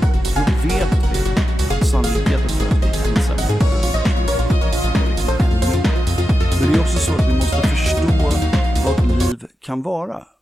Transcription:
0.02 A#2 C#3 F#3 C#4 F#4 A#4 F#5, kick, closed hi-hat, tambourine
0.14 F#1 F#4, closed hi-hat, tambourine
0.25 F#1 F#4, open hi-hat, ride, tambourine
0.36 F#1 F5 G#5, closed hi-hat, tambourine
0.47 F#4, kick, snare, closed hi-hat, tambourine
0.58 F#4, closed hi-hat, tambourine
0.69 F#1 A#4 F#5, open hi-hat, ride, tambourine
0.81 F#1 F#4, closed hi-hat, tambourine
0.92 F#4, kick, closed hi-hat, tambourine
1.03 F#1 A#4 F#5, closed hi-hat, tambourine
1.14 F#1 F#4, open hi-hat, ride, tambourine
1.25 F#1 F#4, closed hi-hat, tambourine
1.37 F#4 D#5, kick, snare, closed hi-hat, tambourine
1.48 F#4, closed hi-hat, tambourine
1.59 C#2 F#4, open hi-hat, ride, tambourine
1.70 F#1 G#4 F5, closed hi-hat, tambourine
1.81 G#2 C3 D#3 C4 D#4 G#4, kick, closed hi-hat, tambourine
1.93 G#1 G#4, closed hi-hat, tambourine
2.04 G#1 G#4 F5, open hi-hat, ride, tambourine
2.15 G#1 G#4, closed hi-hat, tambourine
2.26 C5 D#5, kick, snare, closed hi-hat, tambourine
2.37 G#4, closed hi-hat, tambourine
2.49 G#1, open hi-hat, ride, tambourine
2.60 G#1 G#4, closed hi-hat, tambourine
2.71 G#4, kick, closed hi-hat, tambourine
2.82 G#1 C5 D#5, closed hi-hat, tambourine
2.93 G#1 G#4, open hi-hat, ride, tambourine
3.05 G#1 G#4, closed hi-hat, tambourine
3.16 G#4 F5, kick, snare, closed hi-hat, tambourine
3.27 G#4, closed hi-hat, tambourine
3.38 G#1 D#5 F#5, open hi-hat, ride, tambourine
3.49 G#2 G#4, closed hi-hat, tambourine
3.60 A#2 C#3 F3 C#4 F4 A#4 C#5, kick, closed hi-hat, crash, tambourine
3.72 A#1 F4, closed hi-hat, tambourine
3.83 A#1 F4, open hi-hat, ride, tambourine
3.94 A#1 C5 D#5, closed hi-hat, tambourine
4.05 F4, kick, snare, closed hi-hat, tambourine
4.16 F4, closed hi-hat, tambourine
4.28 A#1 A#4 C#5, open hi-hat, ride, tambourine
4.39 A#1 F4, closed hi-hat, tambourine
4.50 F4 D#5, kick, closed hi-hat, tambourine
4.61 A#1 A#4 C#5, closed hi-hat, tambourine
4.72 A#1 F4, open hi-hat, ride, tambourine
4.84 A#1 F4, closed hi-hat, tambourine
4.95 C#4 A#4, kick, snare, closed hi-hat, tambourine
5.06 F4, closed hi-hat, tambourine
5.17 G#1 F4, open hi-hat, ride, tambourine
5.28 A#1 A4 C5, closed hi-hat, tambourine
5.39 A2 C3 C4 F4 F5, kick, closed hi-hat, tambourine
5.51 F2 F4, closed hi-hat, tambourine
5.62 F2 A4 C5, open hi-hat, ride, tambourine
5.73 F2 F4, closed hi-hat, tambourine
5.84 F4 A#4 D#5, kick, snare, closed hi-hat, tambourine
5.96 F4, closed hi-hat, tambourine
6.07 F2, open hi-hat, ride, tambourine
6.18 F2 F4, closed hi-hat, tambourine
6.29 F4, kick, closed hi-hat, tambourine
6.40 F2 F4 A4, closed hi-hat, tambourine
6.52 F2 F4, open hi-hat, ride, tambourine
6.63 F2 F4, closed hi-hat, tambourine
6.74 F4 A4, kick, snare, closed hi-hat, tambourine
6.85 F4, closed hi-hat, tambourine
6.96 D#2 A4 C#5, open hi-hat, ride, tambourine
7.07 F2 F4, closed hi-hat, tambourine
7.19 A#2 D#3 F#3 D#4 F#4 D#5, kick, closed hi-hat, tambourine
7.30 D#2 D#4, closed hi-hat, tambourine
7.41 D#2 D#4, open hi-hat, ride, tambourine
7.52 D#2 C#5 F5, closed hi-hat, tambourine
7.64 D#4, kick, snare, closed hi-hat, tambourine
7.75 D#4, closed hi-hat, tambourine
7.86 D#2 F#4 D#5, open hi-hat, ride, tambourine
7.97 D#2 D#4, closed hi-hat, tambourine
8.08 D#4 F5, kick, closed hi-hat, tambourine
8.19 D#2 F#4 D#5, closed hi-hat, tambourine
8.30 D#2 D#4, open hi-hat, ride, tambourine
8.42 D#2 D#4, closed hi-hat, tambourine
8.53 D#4 C5, kick, snare, closed hi-hat, tambourine
8.64 D#4, closed hi-hat, tambourine
8.75 C#2 D#4, open hi-hat, ride, tambourine
8.86 D#2 G#4 C5, closed hi-hat, tambourine
8.98 G#2 C3 F3 C4 F4 C5, kick, closed hi-hat, tambourine
9.09 F2 F4, closed hi-hat, tambourine
9.20 F2 F4 C#5, open hi-hat, ride, tambourine

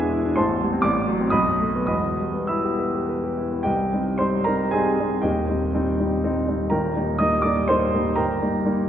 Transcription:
Already playing: E1 E2 B2 G#3 E4 G#4 B4 D5 E5 G#5 B5 D6
0.00 D4
0.13 E4
0.25 D4
0.36 A1 C5 A5 C6
0.49 E2
0.61 G3
0.72 C4
0.82 A1 D5 D6
0.96 A2
1.08 F#3
1.21 C4
1.30 B1 D#5 B5 D#6
1.47 F#2
1.60 A3
1.75 B3
1.86 E1 E2 D#5 B5 D#6
2.04 B2
2.19 G3
2.34 B3
2.47 E4 E5 B5 E6
2.64 G4
2.79 B4
2.94 G4
3.09 B4
3.23 G4
3.38 E4
3.52 B3
3.63 C2 G4 D#5 G5
3.93 G3 C4 D#4
4.18 G3 C4 D#4 C5 C6
4.44 G3 C4 D#4 A#4 A#5
4.71 G3 C4 D#4 G#4 G#5
5.00 G3 C4 D#4
5.22 D#1 D#2 G4 D#5 G5
5.49 G3 C4 D#4
5.74 G3 C4 D#4
6.00 G3 C4 D#4
6.23 G3 C4 D#4
6.48 G3 C4 D#4
6.70 D#1 D#2 A#4 G5 A#5
6.96 G3 A#3 D#4
7.19 G3 A#3 D#4 D#5 D#6
7.42 G3 A#3 D#4 D5 D6
7.68 G3 A#3 D#4 C5 C6
7.94 G3 A#3 D#4
8.16 G1 A#4 G5 A#5
8.42 G3 A#3 D#4
8.66 G3 A#3 D#4

